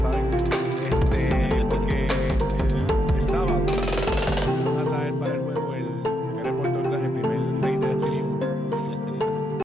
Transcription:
Already playing: A1 C3 E3 C4 E4 A4 A5
0.13 G4 G5, closed hi-hat
0.32 F4 F5, closed hi-hat
0.39 closed hi-hat
0.46 closed hi-hat
0.52 G4 G5, snare, clap, closed hi-hat
0.59 closed hi-hat
0.65 closed hi-hat
0.72 closed hi-hat
0.77 closed hi-hat
0.78 closed hi-hat
0.82 closed hi-hat
0.85 closed hi-hat
0.87 closed hi-hat
0.91 G1 C3 E3 A3 E4 A4 A5, kick, closed hi-hat
0.96 closed hi-hat
1.01 A1, kick, closed hi-hat
1.06 closed hi-hat
1.11 A1, open hi-hat
1.29 G1 D3 G3 A#3 G4 G5, kick, closed hi-hat
1.51 G1 A4 A5, kick, closed hi-hat
1.71 A#4 A#5, closed hi-hat
1.90 G1, closed hi-hat
2.10 C4 C5, snare, clap, closed hi-hat
2.30 G1, kick, closed hi-hat
2.40 A#4 A#5, closed hi-hat
2.50 closed hi-hat
2.60 G1, kick
2.70 closed hi-hat
2.79 G2
2.89 G1 A4 A5, kick, closed hi-hat
3.09 F1, kick, closed hi-hat
3.28 G4 G5, closed hi-hat
3.48 F4 F5, closed hi-hat
3.68 G4 G5, snare, closed hi-hat
3.73 snare, closed hi-hat
3.78 snare, closed hi-hat
3.83 snare
3.88 snare, closed hi-hat
3.93 snare, closed hi-hat
3.98 snare, closed hi-hat
4.03 snare
4.07 G1 A4 A5, kick, snare, closed hi-hat
4.12 snare, closed hi-hat
4.17 snare, closed hi-hat
4.22 snare
4.27 G1 D3 G3 A#3 G4, snare, closed hi-hat, open hi-hat
4.32 snare, closed hi-hat
4.37 snare, closed hi-hat
4.42 C3, snare
4.47 C3 E3 C4 E4 G4 G5
4.66 A4 A5
4.86 A#4 A#5
5.26 C4 C5
5.56 A#4 A#5
6.05 A4 A5
6.44 G4 G5
6.64 F4 F5
6.84 G4 G5
7.23 C3 E3 A3 C4 A4 A5
7.61 D3 G3 A#3 G4 G5
7.82 A4 A5
8.02 A#4 A#5
8.41 C4 C5
8.72 A#4 A#5
9.21 A4 A5

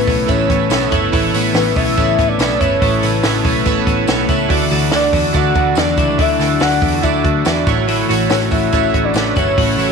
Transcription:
Already playing: A2 C#3 E3 A3 B3 C#4 E4 A4 B4 C#5 E5
0.06 B1 B3 E4 A4 B4 C#5, kick, hi-hat pedal, open hi-hat, tambourine
0.11 E4 A4
0.26 A1 B3 C#4 E4 A4 B4 C#5 E5, kick, hi-hat pedal, open hi-hat, tambourine
0.30 E4 A4 C#5
0.49 A1 B3 E4 A4 B4 C#5, kick, hi-hat pedal, open hi-hat, tambourine
0.53 E4
0.70 B1 A3 B3 C#4 E4 A4 B4 E5, snare, hi-hat pedal, open hi-hat, tambourine
0.74 C#5
0.91 G1 E4 A4 B4 C#5, kick, hi-hat pedal, open hi-hat, tambourine
0.95 E4
1.12 A1 A2 A3 B3 E4 F#4 A4 B4 C#5, kick, hi-hat pedal, open hi-hat, tambourine
1.16 C#5
1.33 A1 B3 E4 A4 B4 C#5, hi-hat pedal, open hi-hat, tambourine
1.54 A1 A3 B3 C#4 E4 A4 B4 C#5, snare, hi-hat pedal, open hi-hat, tambourine
1.76 B1 B3 E4 A4 B4 C#5 E5, kick, hi-hat pedal, open hi-hat, tambourine
1.80 E4
1.97 A1 B3 C#4 E4 A4 B4 C#5, kick, hi-hat pedal, open hi-hat, tambourine
2.18 A1 B3 E4 A4 B4 C#5, kick, hi-hat pedal, open hi-hat, tambourine
2.28 D5
2.38 B1 A3 B3 C#4 E4 A4 B4 C#5 E5, snare, hi-hat pedal, open hi-hat, tambourine
2.59 G1 E4 A4 B4 C#5, kick, hi-hat pedal, open hi-hat, tambourine
2.64 E4
2.81 A1 A2 A3 B3 E4 A4 B4 C#5, kick, hi-hat pedal, open hi-hat, tambourine
3.02 A1 B3 E4 A4 B4 C#5, hi-hat pedal, open hi-hat, tambourine
3.23 A1 A3 B3 C#4 E4 A4 B4 C#5, snare, hi-hat pedal, open hi-hat, tambourine
3.44 B1 B3 E4 A4 B4 C#5, kick, hi-hat pedal, open hi-hat, tambourine
3.65 A1 B3 C#4 E4 A4 B4 C#5, kick, hi-hat pedal, open hi-hat, tambourine
3.70 C#5
3.86 A1 B3 E4 A4 B4 C#5 A5, kick, hi-hat pedal, open hi-hat, tambourine
3.91 E4
4.07 B1 A3 B3 C#4 E4 A4 B4 C#5 F#5, snare, hi-hat pedal, open hi-hat, tambourine
4.12 C#5
4.28 C#2 E4 A4 B4 C#5 E5, kick, hi-hat pedal, open hi-hat, tambourine
4.49 D2 D3 E3 F#3 A3 D4 E4 F#4 A4 D5, kick, hi-hat pedal, open hi-hat, tambourine
4.53 D5
4.71 D2 A3 D4 E4 F#4 A4 D5, hi-hat pedal, open hi-hat, tambourine
4.92 D2 D3 E3 A3 D4 E4 F#4 A4 D5, snare, hi-hat pedal, open hi-hat, tambourine
5.13 E2 A3 D4 E4 F#4 A4 D5, kick, hi-hat pedal, open hi-hat, tambourine
5.33 D2 A3 D4 E4 F#4 A4 D5 F#5, kick, hi-hat pedal, open hi-hat, tambourine
5.37 D5
5.54 D2 D4 E4 F#4 A4 D5, kick, hi-hat pedal, open hi-hat, tambourine
5.59 A3
5.75 E2 D3 E3 A3 D4 E4 F#4 A4 D5, snare, hi-hat pedal, open hi-hat, tambourine
5.97 C#2 A3 D4 E4 F#4 A4 D5, kick, hi-hat pedal, open hi-hat, tambourine
6.18 D2 D3 E3 A3 D4 E4 F#4 A4 D5 E5, kick, hi-hat pedal, open hi-hat, tambourine
6.39 D2 A3 D4 E4 F#4 A4 D5, snare, hi-hat pedal, open hi-hat, tambourine
6.60 D2 D3 E3 A3 D4 E4 F#4 A4 D5 F#5, snare, hi-hat pedal, open hi-hat, tambourine
6.81 E2 A3 D4 E4 F#4 A4 D5, kick, hi-hat pedal, open hi-hat, tambourine
6.93 F#4
7.02 D2 A3 D4 E4 F#4 A4 D5 E5, kick, hi-hat pedal, open hi-hat, tambourine
7.06 D5
7.24 D2 A3 D4 E4 F#4 A4 D5, kick, hi-hat pedal, open hi-hat
7.44 E2 D3 E3 A3 D4 E4 F#4 A4 D5, snare, hi-hat pedal, open hi-hat, tambourine
7.66 A1 A2 C#3 E4 F#4 A4 C#5, kick, hi-hat pedal, open hi-hat, tambourine
7.87 A2 A3 E4 F#4 C#5, hi-hat pedal, open hi-hat, tambourine
8.09 A1 E4 F#4 A4 C#5, hi-hat pedal, open hi-hat, tambourine
8.29 A1 A3 C#4 E4 F#4 A4 C#5, snare, hi-hat pedal, open hi-hat, tambourine
8.51 A1 E4 F#4 A4 C#5 E5, kick, hi-hat pedal, open hi-hat, tambourine
8.72 A1 A3 C#4 E4 F#4 A4 C#5, kick, hi-hat pedal, open hi-hat, tambourine
8.77 F#4 C#5
8.94 A1 E4 F#4 A4 C#5, kick, hi-hat pedal, open hi-hat
9.04 D5
9.14 A1 A3 C#4 E4 F#4 C#5, snare, hi-hat pedal, open hi-hat, tambourine
9.18 A4 B4
9.36 G1 E4 F#4 A4 C#5, kick, hi-hat pedal, open hi-hat, tambourine
9.40 E4
9.57 A1 A2 A3 E4 F#4 A4 C#5, kick, hi-hat pedal, open hi-hat
9.78 A1 E4 F#4 A4 C#5, hi-hat pedal, open hi-hat, tambourine
9.88 F#4

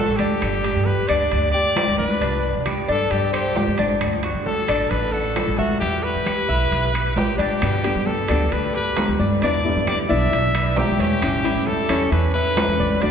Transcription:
Already playing: F#4 A4
0.08 A1
0.17 D2 D4 G4, high conga, high timbale
0.42 G1, high conga, high timbale, claves
0.64 G4, high conga, high timbale
0.76 G2
0.85 B4, high conga, low timbale
1.08 D2 D4 D5, high conga, high timbale, claves
1.31 D2, high conga, high timbale
1.52 G4 D5, high conga
1.76 high conga, high timbale, low timbale, claves
1.88 D2
1.98 G1 B4 D5, high conga
2.21 C2 D4, high conga, high timbale
2.44 high conga
2.55 C3
2.66 G4, high conga, high timbale, low timbale, claves
2.88 G2 D4 A4, high conga
3.11 G2 G4, high conga, high timbale
3.33 G4 C5, high conga, high timbale, claves
3.56 G4, high conga, low timbale
3.68 G2
3.78 A1 D4, high conga, high timbale
4.01 D2, high conga, high timbale, claves
4.23 F#4, high conga, high timbale
4.35 D3
4.46 A4, high conga, low timbale
4.68 A1 D4, high conga, high timbale, claves
4.90 A1 B4, high conga, high timbale
5.12 F#4 A4, high conga
5.36 high conga, high timbale, low timbale, claves
5.47 A1
5.58 D2 F#4 E5, high conga
5.80 E2 E4 G4, high timbale
6.03 B4, high conga
6.15 E3
6.26 G4, high conga, high timbale, low timbale, claves
6.49 B1 E4, high conga
6.71 B1, high conga, high timbale
6.94 B4, high conga, high timbale, claves
7.16 A1 G4, high conga, low timbale
7.38 G1 D4 G4, high conga, high timbale
7.61 G2 B2 D3 G3 B3 G4, high conga, high timbale, claves
7.84 D3 G3 B3 G4, high conga, high timbale
7.95 G3
8.06 A4, high conga, low timbale
8.28 D2 D3 G3 B3 D4 G4, high conga, high timbale, claves
8.52 D2 B4, muted nylon-string guitar stroke, high conga, high timbale
8.74 G4 B4, high conga
8.97 D3 G3 B3 G4, high conga, high timbale, low timbale, claves
9.09 D2
9.19 G2 D5, high conga
9.42 E2 B2 D3 G3 B3 D4 E4 D5, high conga, high timbale
9.64 D3 G3 B3 E4, high conga
9.76 E3
9.87 G4 D5, high conga, high timbale, low timbale, claves
10.09 B1 D3 G3 B3 D4 E4 E5, high conga
10.32 B1, muted nylon-string guitar stroke, high conga, high timbale
10.55 B4, high conga, high timbale, claves
10.76 D3 G3 B3 E4 G4, high conga, low timbale
10.89 B1
10.99 E2 C#4 G4, high conga, high timbale
11.21 A1 E3 G3 C#4 E4, high conga, high timbale, claves
11.44 G3 C#4 E4, high conga, high timbale
11.55 A2
11.67 A4, high conga, low timbale
11.89 E2 G3 C#4 E4, high conga, high timbale, claves
12.11 E2 B4, muted nylon-string guitar stroke, high conga, high timbale
12.34 E4 B4, high conga
12.56 E3 G3 C#4 E4, high conga, high timbale, low timbale, claves
12.68 E2
12.79 A1 D5, high conga
13.01 D2 D3 A3 D4 F#4 D5, high conga, high timbale

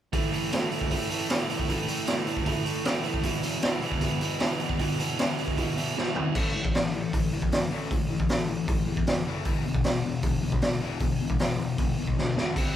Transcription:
0.13 A2 E3 A3, kick, open hi-hat
0.32 A2 E3 A3, open hi-hat
0.52 A2 E3 A3, snare, open hi-hat
0.71 A2 E3 A3, open hi-hat
0.81 kick
0.91 A2 E3 A3, kick, open hi-hat
1.10 A2 E3 A3, open hi-hat
1.30 A2 E3 A3, snare, open hi-hat
1.49 A2 E3 A3, open hi-hat
1.59 kick
1.69 A2 E3 A3, kick, open hi-hat
1.88 A2 E3 A3, open hi-hat
2.07 A2 E3 A3, snare, open hi-hat
2.27 A2 E3 A3, open hi-hat
2.37 kick
2.46 A2 E3 A3, kick, open hi-hat
2.65 A2 E3 A3, open hi-hat
2.85 A2 E3 A3, snare, open hi-hat
3.04 A2 E3 A3, open hi-hat
3.14 kick
3.23 E2 B2 E3, kick, open hi-hat
3.43 E2 B2 E3, open hi-hat
3.62 E2 B2 E3, snare, open hi-hat
3.82 E2 B2 E3, open hi-hat
3.92 kick
4.01 E2 B2 E3, kick, open hi-hat
4.21 E2 B2 E3, open hi-hat
4.40 E2 B2 E3, snare, open hi-hat
4.60 E2 B2 E3, open hi-hat
4.69 kick
4.79 E2 B2 E3, kick, open hi-hat
4.99 E2 B2 E3, open hi-hat
5.18 E2 B2 E3, snare, open hi-hat
5.38 E2 B2 E3, open hi-hat
5.48 kick
5.57 E2 B2 E3, kick, open hi-hat
5.77 E2 B2 E3, open hi-hat
5.95 E2 B2 E3, snare
6.15 E2 B2 E3, floor tom
6.35 A1 A2 E3 A3, kick, crash
6.55 A1 A2 E3
6.65 kick
6.74 A1 A2 E3, snare, open hi-hat
6.94 A1 A2 E3
7.13 A1 A2 E3, kick, open hi-hat
7.32 E2 A2 E3
7.42 kick
7.52 F#1 A2 E3, snare, open hi-hat
7.71 A1 A2 E3 A3
7.91 A1 A2 E3, kick, open hi-hat
8.10 A1 A2 E3
8.20 kick
8.29 A1 A2 E3, snare, open hi-hat
8.48 A1 A2 E3
8.67 A1 A2 E3, kick, open hi-hat
8.87 E2 A2 E3
8.97 kick
9.07 F#1 A2 E3, snare, open hi-hat
9.26 F#1 A2 E3 A3
9.45 E1 E2 B2 E3, kick, open hi-hat
9.65 E1 E2 B2
9.75 kick
9.84 E1 E2 B2, snare, open hi-hat
10.04 E1 E2 B2
10.22 E1 E2 B2, kick, open hi-hat
10.42 B1 E2 B2
10.52 kick
10.62 D2 E2 B2, snare, open hi-hat
10.81 E1 E2 B2 E3
11.00 E1 E2 B2, kick, open hi-hat
11.20 E1 E2 B2
11.30 kick
11.39 E1 E2 B2, snare, open hi-hat
11.58 E1 E2 B2
11.77 E1 E2 B2, kick, open hi-hat
11.98 B1 E2 B2
12.07 kick
12.17 D2 E2 B2, snare
12.36 E1 E2 B2 E3, snare
12.55 C2 C3 G3 C4, kick, open hi-hat, crash

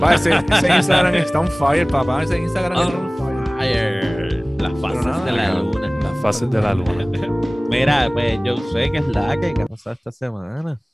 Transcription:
Already playing: A#3 D4 F4 A4
0.05 G1 A#3 D4 F4 A#4 A5, kick, closed hi-hat
0.34 closed hi-hat
0.47 A1 A#3 D4 F4 A4, kick
0.61 G4, snare, closed hi-hat
0.76 A#3 D4 F4 A4
0.90 A#1 D5, closed hi-hat
1.05 snare
1.18 closed hi-hat
1.33 G1
1.46 kick, closed hi-hat
1.61 F1
1.74 E1 B3 D4 F#4 G#4 B4, snare, closed hi-hat
1.89 F#1, kick
2.02 F#1, closed hi-hat
2.18 G#1, snare
2.31 A1 C4 E4 G4 A4 C5, kick, closed hi-hat
2.60 closed hi-hat
2.75 A#1 C4 E4 G4 C5
2.88 snare, closed hi-hat
2.92 A4
3.03 C4 E4 G4 A4
3.17 C2 G4, closed hi-hat
3.46 kick, closed hi-hat
3.60 A1
3.74 A2, kick, closed hi-hat
4.01 A1 C#4 E4 G4 G#4, snare, closed hi-hat
4.09 A4
4.17 A#1
4.30 A#1, kick, closed hi-hat
4.45 C#2
4.59 D2 C4 E4 F4 A4, kick, closed hi-hat
4.89 A4, closed hi-hat
5.01 E2 C4 E4 F4 A4, kick
5.16 snare, closed hi-hat
5.30 C4 E4 F4 A4
5.44 F2, closed hi-hat
5.48 A#4
5.73 C5, kick, closed hi-hat
5.86 D2
6.01 D3, kick, snare, closed hi-hat
6.30 snare
6.44 C3
6.58 G1, mid tom
6.72 F1, floor tom
6.85 G1 A#3 D4 F4 A4, kick, closed hi-hat
7.15 A#4, closed hi-hat
7.28 A1 A#3 D4 F4 A4
7.43 snare, closed hi-hat
7.57 A#3 D4 F4 G#4
7.65 A4
7.71 A#1 C5, closed hi-hat
8.00 A#4, kick, closed hi-hat
8.14 G1
8.28 G2 G4, kick, snare, closed hi-hat
8.57 A#4, snare, closed hi-hat
8.71 F2
8.84 G1, kick, closed hi-hat
9.00 F1, snare
9.13 G1 A#3 D4 F4 A#4 A5, kick, closed hi-hat
9.42 closed hi-hat
9.55 A1 A#3 D4 F4 A4, kick

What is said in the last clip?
Papá, ese, ese Instagram está on fire, papá. Ese Instagram está On fire. fire. Las fases nada, de la luna. Las fases de la luna. Mira, pues yo sé que es la que, que ha pasado esta semana.